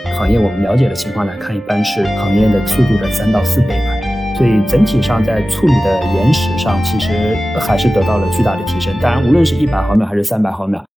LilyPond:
<<
  \new Staff \with { instrumentName = "Electric slide guitar" } { \time 6/8 \key g \minor \tempo 4. = 60 f''2 r8 g''8 | f''4 ees''8 d''4 f''8 | g''2 r8 bes''8 | a''4 g''8 f''4 g''8 |
a''2 r4 | }
  \new Staff \with { instrumentName = "Vibraphone" } { \time 6/8 \key g \minor c''8 d''4 c''4 f''8 | c''4 r4 bes'8 bes'8~ | bes'8 d''4 bes'4 f''8 | c''4 r4 a'8 a'8~ |
a'8 c''4 a'4 d''8 | }
  \new Staff \with { instrumentName = "Pedal steel guitar" } { \time 6/8 \key g \minor << { <c' a'>2. | <g bes'>2.~ | <g bes'>2. | <a c''>2.~ |
<a c''>2. | } \\ { <d f'>2. | <d f'>2.~ | <d f'>2.~ | <d f'>2.~ |
<d f'>2. | } >> }
  \new Staff \with { instrumentName = "Clean electric guitar" } { \time 6/8 \key g \minor <f c' a'>8 c'8 a'8 d'8 c'8 d'8 | g,8 f8 bes8 d'8 bes'8 d'8 | g,8 f8 bes8 d'8 bes'8 d'8 | f8 f8 c'8 d'8 a'8 d'8 |
f8 f8 c'8 d'8 a'8 d'8 | }
  \new Staff \with { instrumentName = "Picked electric bass" } { \clef bass \time 6/8 \key g \minor f,,2. | g,,8 g,,8 g,,8 g,,8 f,8 bes,,8 | g,,4 g,,8 g,,8 g,,8 ees,8 | f,,8 f,,8 f,,8 f,,8 ees,8 g,,8 |
f,,4 f,,8 f,,8 f,,8 a,,8 | }
>>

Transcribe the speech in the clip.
行业我们了解的情况来看，一般是行业的速度的三到四倍吧。所以整体上在处理的延时上，其实还是得到了巨大的提升。当然，无论是一百毫秒还是三百毫秒。